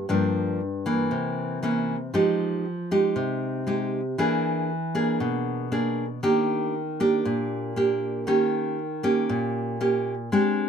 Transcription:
0.09 G2 F3 A#3 D4
0.86 E3 A#3
1.11 C3
1.63 E3 A#3 C#4
2.14 F3 G#3 D#4 G4
2.91 G#3 D#4 G4
3.16 C3
3.67 G#3 D#4 G4
4.18 E3 A#3 D4 G#4
4.95 A#3 D4 G#4
5.20 B2
5.72 A#3 D4 G#4
6.23 D#3 A#3 D4 G4
7.00 A#3 D4 G4
7.25 A#2
7.76 A#3 D4 G4
8.27 D#3 A#3 C#4 G4
9.03 A#3 C#4 G4
9.29 A#2
9.81 A#3 C#4 G4
10.32 G#3 C4 D4 G4

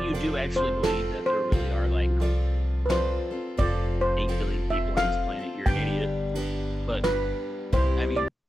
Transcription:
Already playing: F1 F3 C4 F4 A4 D5
0.12 F3 C4 F4 A4 C5, ride
0.55 C4 F4 A4 C5
0.83 F3 C4 F4 A4 C5, snare, ride
1.26 C5
1.51 C2 F3 C4 F4 A4 C5, kick, ride
2.20 F3 C4 F4 A4 D5, ride
2.86 F3 F4 B4
2.90 C4 F4 A4 C5 D5, snare, ride
3.31 C4 F4 A4
3.57 F1 F3 C4 F4 A4 C5 D5, kick, ride
4.01 C5
4.27 F3 C4 F4 A4 C5, ride
4.70 C4 F4 A4 E5
4.96 F3 C4 F4 A4 C5 F5, snare, ride
5.39 C4 F4 A4
5.65 G1 G2 D3 G3 B3 D4 G4 B4 G5, kick, ride
6.34 G3 B3 D4 G4 B4, ride
6.38 G4
7.03 G3 B3 D4 G4 B4, snare, ride
7.72 C2 C3 G3 C4 E4 G4 C5, kick, ride
8.16 D5

